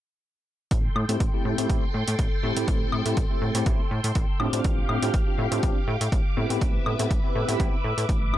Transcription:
0.71 analog synth bass A1, string machine A4 G5 C6, kick, closed hi-hat
0.96 analog synth bass A2, high woodblock
1.09 analog synth bass A2, tine electric piano A3 C4 E4 G4, closed hi-hat
1.20 analog synth bass A1, kick, closed hi-hat
1.33 tine electric piano A3 C4 E4 G4
1.45 analog synth bass A2
1.58 analog synth bass A2, tine electric piano A3 C4 E4 G4, closed hi-hat
1.69 analog synth bass A1, tine electric piano A3 C4 E4 G4, kick, closed hi-hat
1.94 analog synth bass A2
2.08 analog synth bass A2, closed hi-hat
2.19 analog synth bass A1, kick, closed hi-hat
2.43 analog synth bass A2, tine electric piano A3 C4 E4 G4
2.56 analog synth bass A2, tine electric piano A3 C4 E4 G4, closed hi-hat
2.68 analog synth bass A1, kick, closed hi-hat
2.92 analog synth bass A2, high woodblock
3.06 analog synth bass A2, tine electric piano A3 C4 E4 G4, closed hi-hat
3.17 analog synth bass A1, kick, closed hi-hat
3.30 tine electric piano A3 C4 E4 G4
3.42 analog synth bass A2
3.55 analog synth bass A2, tine electric piano A3 C4 E4 G4, closed hi-hat
3.66 analog synth bass A1, tine electric piano A3 E4, kick, closed hi-hat
3.91 analog synth bass A2
4.04 analog synth bass A2, closed hi-hat
4.15 analog synth bass A1, kick, closed hi-hat
4.40 analog synth bass A2, tine electric piano C4 D4 F4 G4, string machine G4 F5 D6, high woodblock
4.53 analog synth bass A2, tine electric piano C4 D4 F4 G4, closed hi-hat
4.64 analog synth bass A1, kick, closed hi-hat
4.89 analog synth bass A2, high woodblock
5.02 analog synth bass A2, tine electric piano C4 D4 F4 G4, closed hi-hat
5.14 analog synth bass A1, kick, closed hi-hat
5.27 tine electric piano C4 D4 F4 G4
5.38 analog synth bass A2
5.51 analog synth bass A2, tine electric piano C4 D4 F4 G4, closed hi-hat
5.63 analog synth bass A1, tine electric piano C4 D4 G4, kick, closed hi-hat
5.88 analog synth bass A2
6.01 analog synth bass A2, closed hi-hat
6.12 analog synth bass A1, kick, closed hi-hat
6.37 analog synth bass A2, tine electric piano B3 C4 E4 G4, string machine B4 E5
6.50 analog synth bass A2, tine electric piano B3 C4 E4 G4, closed hi-hat
6.61 analog synth bass A1, kick, closed hi-hat
6.86 analog synth bass A2, high woodblock
6.99 analog synth bass A2, tine electric piano B3 C4 E4 G4, closed hi-hat
7.11 analog synth bass A1, kick, closed hi-hat
7.24 tine electric piano B3 C4 E4 G4
7.35 analog synth bass A2
7.48 analog synth bass A2, tine electric piano B3 C4 E4 G4, closed hi-hat
7.59 analog synth bass A1, tine electric piano B3 C4 E4 G4, kick, closed hi-hat
7.84 analog synth bass A2
7.98 analog synth bass A2, closed hi-hat
8.09 analog synth bass A1, kick, closed hi-hat
8.33 analog synth bass A2, tine electric piano B3 C4 E4 G4, high woodblock

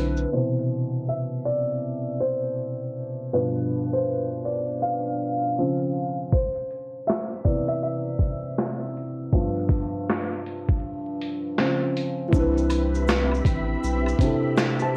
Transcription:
Already playing: sub bass B1, felt piano D3 C4 D4 E4 B4
0.17 shaker
0.33 felt piano B2 C3 E3 C5
1.08 felt piano E5
1.45 felt piano D5
2.21 felt piano C5
3.33 felt piano G2 B2 F3 B4
3.93 felt piano C5
4.45 felt piano D5
4.82 felt piano F5
5.58 felt piano C#3 F3 C4
6.32 felt piano C5, kick
6.71 closed hi-hat
7.07 felt piano E5, snare, clap
7.45 felt piano C3 E3 B3 D5, kick, closed hi-hat
7.68 felt piano E5
7.83 felt piano E5
8.19 kick, closed hi-hat
8.58 snare, clap
8.97 closed hi-hat
9.32 felt piano G2 F3 B3, kick
9.69 kick, closed hi-hat
10.10 snare, clap
10.46 closed hi-hat
10.69 kick
11.22 closed hi-hat
11.58 felt piano C#3 F3 C4, snare, clap
11.97 closed hi-hat
12.28 felt piano E3 C4, string machine C4 E5
12.32 sub bass C2, felt piano D4, string machine G4 B5, kick, shaker
12.37 felt piano E4 B4
12.58 shaker
12.70 closed hi-hat, high woodblock, shaker
12.95 shaker
13.08 snare, clap, shaker
13.32 high woodblock, shaker
13.45 sub bass A1, kick, closed hi-hat, shaker
13.83 sub bass B1, shaker
14.06 high woodblock, shaker
14.19 felt piano C3 C4 D4, kick, closed hi-hat, shaker
14.23 felt piano E4 A4
14.57 snare, clap, shaker
14.79 felt piano C5 A5, shaker

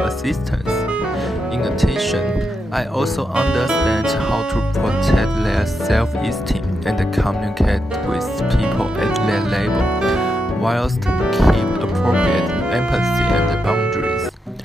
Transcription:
Already playing: upright bass C#2, grand piano G#3 C#4 F#4 B4 D#5
0.00 tenor saxophone F#3
0.30 upright bass B1
0.65 upright bass A1, grand piano F#3 B3 E4 A4 D#5, tenor saxophone A4
0.88 tenor saxophone G#4
0.99 upright bass C#2, grand piano F3 A#3 D#4 G#4 C5
1.04 tenor saxophone F#4
1.15 tenor saxophone C#4
1.23 grand piano F#3 B3 E4 A4 C#5, tenor saxophone A3
1.35 upright bass D#2, tenor saxophone F#3
1.59 grand piano F#3 B3 E4 A4 C#5, tenor saxophone G#3
1.71 upright bass E2, tenor saxophone A3
1.95 tenor saxophone G#3
2.07 upright bass F#2, grand piano G#3 C#4 F#4 B4 D#5
2.41 upright bass A2
2.76 upright bass G#2
2.99 grand piano E3 A3 D#4 G#4 B4
3.11 upright bass F#2
3.35 tenor saxophone C#4
3.47 upright bass E2
3.69 grand piano E3 A3 D#4 G#4 B4, tenor saxophone E4
3.81 upright bass D#2
4.04 grand piano A3 D#4 G#4 C#5 E5, tenor saxophone C#4
4.16 upright bass C#2, tenor saxophone C#4
4.39 muted upright bass stroke
4.52 upright bass G#1
4.74 grand piano F#3 B3 E4 A4 C#5
4.86 upright bass F#1, tenor saxophone C#4
5.09 grand piano G3 C#4 F#4 B4 E5
5.21 upright bass E1, tenor saxophone E4
5.56 upright bass E2, tenor saxophone D4
5.79 grand piano F#3 B3 E4 A4 D5, tenor saxophone D4
5.92 upright bass D2
6.15 grand piano A3 D4 G4 C#5 F#5
6.28 upright bass E2, grand piano G3 C#4 F#4 B4 E5
6.40 upright bass D2
6.50 upright bass B1
6.63 upright bass F#2
6.75 upright bass E2
6.86 upright bass D2, grand piano A3 D4 G4 C#5 F#5
6.98 upright bass G2
7.33 upright bass E2, grand piano A3 D4 G4 C#5 F#5
7.68 upright bass D2
7.90 grand piano A3 D4 G4 C#5 F#5, tenor saxophone A#3
8.03 upright bass C#2, tenor saxophone B3
8.27 tenor saxophone C#4
8.38 upright bass B1, grand piano F#3 B3 E4 A4 D5, tenor saxophone D4
8.62 tenor saxophone C#4
8.74 upright bass G1, tenor saxophone E4
8.96 grand piano E3 A3 D4 G4 C#5, tenor saxophone G4
9.09 upright bass A1, tenor saxophone F#4
9.31 tenor saxophone E4
9.44 upright bass B1, tenor saxophone D4
9.66 grand piano F#3 B3 E4 A4 D5, tenor saxophone E4
9.79 upright bass D2, tenor saxophone F#4
10.01 grand piano F#3 B3 E4 A4 C#5, tenor saxophone G4
10.13 upright bass F#2, tenor saxophone F#4
10.49 upright bass G2, grand piano E3 A3 D4 G4 C#5
10.84 upright bass B2
10.96 upright bass G2
11.06 upright bass E2, tenor saxophone F#4
11.18 upright bass A2, grand piano F#3 B3 E4 A4 D5, tenor saxophone G4
11.41 tenor saxophone F#4, muted upright bass stroke
11.54 upright bass G2, grand piano E3 A3 D4 G4 C#5, tenor saxophone E4
11.78 tenor saxophone G3
11.89 upright bass F#2, tenor saxophone B3
12.12 grand piano F#3 B3 E4 A4 D5, tenor saxophone D4
12.23 upright bass E2, tenor saxophone C#4
12.48 tenor saxophone D4
12.59 upright bass C#2, grand piano G#3 C#4 D#4 F4 B4, tenor saxophone F4
12.93 upright bass B1
13.29 upright bass G#1, grand piano G#3 C#4 D#4 F4 B4
13.64 upright bass A1, tenor saxophone F#3, alto saxophone A4
14.00 upright bass E2, tenor saxophone F#3, alto saxophone A4
14.22 tenor saxophone D#3, grand piano G#3 C#4 F#4 B4 D#5, alto saxophone F#4

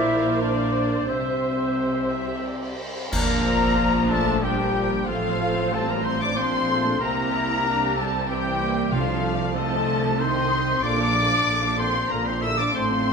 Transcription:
Already playing: double bass section A#1, cello section A#2, french horn section E4, viola section A#4 C5, clarinet C5, oboe D5, violin section D5 E5 F5, flute E5
0.40 french horn section D4, clarinet C5, flute D5, oboe D5, violin section D5
1.06 double bass section C2, cello section C3, french horn section C4, viola section G4, flute C5, violin section C5 E5, clarinet C5, oboe E5
1.75 violin section C5
2.09 violin section E5
2.45 violin section D5
2.79 violin section C5
3.11 double bass section A#1, cello section A#2, viola section F3 D4, french horn section A#3, violin section F4 D5 A#5, clarinet A#4, flute A#5, concert bass drum, crash
3.45 viola section C4
3.77 viola section A#3
4.09 french horn section A3, viola section D4, clarinet A4, flute A5, violin section A5
4.42 french horn section G3, viola section D4, violin section D4 A#4 G5, clarinet G4, flute G5
4.74 viola section A#3
5.06 double bass section A1, cello section A2, french horn section F3, viola section A3 C4, violin section F4 C5 F5, clarinet F4, flute F5
5.72 viola section G3, french horn section A3, clarinet A4, violin section A5, flute A5
5.85 french horn section A#3, violin section A#5
5.90 clarinet A#4, flute A#5
6.01 french horn section C4, clarinet C5, violin section C6, flute C6
6.20 french horn section D4, clarinet D5, violin section D6, flute D6
6.35 double bass section A#1, cello section A#2, viola section F3 D4, french horn section C4, violin section F4 C5 C6, clarinet C5, flute C6
6.69 viola section A3
7.00 double bass section C2, cello section C3, viola section G3 C4, french horn section A#3, violin section E4 G4 A#5, clarinet A#4, flute A#5
7.33 viola section E4
7.65 viola section G3 D4, violin section G4 A#4
7.96 french horn section G3, viola section C4, clarinet A4, violin section A5, flute A5
8.28 viola section E3 C4, french horn section G3, violin section G4 C5 G5, clarinet G4, flute G5
8.61 viola section A#3
8.92 double bass section C2, timpani C3, cello section C3, viola section F3 A3, french horn section F3, violin section D4 C5 F5, clarinet F4, flute F5
9.25 violin section D5
9.55 viola section F3 C4, french horn section A3, violin section C4 D#5 A5, clarinet A4, flute A5
9.89 viola section D3
10.20 viola section D#3 D#4, violin section C4 D#5 C6, french horn section C4, clarinet C5, flute C6
10.82 double bass section A#1, cello section A#2, viola section D3 A#3, french horn section D4, violin section F4 D5 D6, clarinet D5, flute D6
10.99 viola section F3 D4, violin section D4 F5
11.14 viola section D3 A#3, violin section F4 D5
11.30 viola section F3 D4, violin section D4 F5
11.46 double bass section A#1, cello section A#2, viola section D3 A#3, violin section F4 D5
11.62 viola section F3 D4, violin section D4 F5
11.77 viola section D3 A#3, french horn section C4, violin section F4 D5 C6, clarinet C5, flute C6
11.93 viola section F3 D4, violin section D4 F5
12.09 double bass section A#1, cello section A#2, viola section D3 A#3, french horn section A#3, violin section F4 D5 A#5, clarinet A#4, flute A#5
12.23 viola section F3 D4, french horn section C4, clarinet C5, flute C6, violin section C6
12.29 violin section D4 F5
12.41 viola section D3 A#3, french horn section E4, violin section F4 D5 E6, clarinet E5, flute E6
12.57 viola section F3 D4, french horn section D4, clarinet D5, flute D6, violin section D6
12.62 violin section D4 F5
12.73 double bass section A1, cello section A2, viola section A3 C4, french horn section C4, violin section A4 C6, clarinet C5, flute C6
12.91 viola section F3 A3, violin section F4 C5
13.06 viola section A3 C4, violin section A4

